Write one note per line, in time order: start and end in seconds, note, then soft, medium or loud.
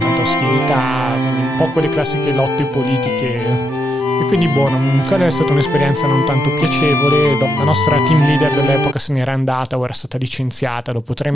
0.00 0.42 E3 medium
0.00 1.75 C4 loud
0.00 0.26 E4 medium
0.00 0.79 C6 medium
0.27 0.34 F4 medium
0.43 0.77 D3 medium
0.43 0.59 G4 medium
0.60 0.78 F4 medium
0.75 1.74 C3 loud
0.75 1.75 E4 medium
0.75 1.11 A5 medium
1.10 1.41 G5 medium
1.41 1.74 A5 medium
1.74 2.05 E3 medium
1.74 2.06 G4 medium
1.74 2.69 G5 medium
2.07 2.41 D3 medium
2.07 2.40 G4 medium
2.40 2.72 C3 medium
2.40 2.73 A4 medium
2.72 3.07 B2 medium
2.72 3.37 B4 medium
2.72 3.07 G5 medium
3.05 3.36 A2 medium
3.05 3.37 F5 medium
3.37 3.71 B2 medium
3.37 3.69 A4 medium
3.37 3.70 G5 medium
3.70 4.02 C3 medium
3.70 4.36 G4 medium
3.70 4.01 A5 medium
4.01 4.36 B2 medium
4.01 4.34 B5 medium
4.34 4.68 A2 medium
4.34 4.66 F4 medium
4.34 4.68 C6 medium
4.66 5.63 C3 medium
4.66 5.30 E4 medium
4.66 4.82 A5 medium
4.82 5.00 F5 medium
4.99 5.15 G5 medium
5.15 5.22 A5 medium
5.32 5.64 G4 medium
5.32 5.49 B5 medium
5.48 5.67 C6 medium
5.64 5.96 F3 medium
5.64 6.63 A4 medium
5.64 5.96 A5 medium
5.97 6.30 E3 medium
5.97 6.31 B5 medium
6.28 6.62 D3 medium
6.28 6.63 C6 medium
6.61 6.93 C3 medium
6.61 7.08 F4 medium
6.61 7.26 D6 loud
6.92 7.26 B2 medium
7.08 7.24 G4 medium
7.24 7.58 A2 medium
7.24 7.40 A4 medium
7.24 7.59 C6 medium
7.41 7.56 F4 medium
7.56 7.88 G2 medium
7.56 7.63 G4 medium
7.56 8.20 B5 loud
7.73 7.90 A4 medium
7.88 8.22 B2 medium
7.88 8.06 G4 medium
8.05 8.22 E4 medium
8.20 8.52 C3 medium
8.20 8.37 F4 medium
8.20 8.54 A5 loud
8.38 8.92 G4 medium
8.52 8.92 D3 medium
8.52 8.92 G5 medium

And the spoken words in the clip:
tanta ostilità, quindi un po' quelle classiche lotte politiche. E quindi, buono, boh, quella è stata un'esperienza non tanto piacevole. La nostra team leader dell'epoca se n'era andata o era stata licenziata dopo tre mm.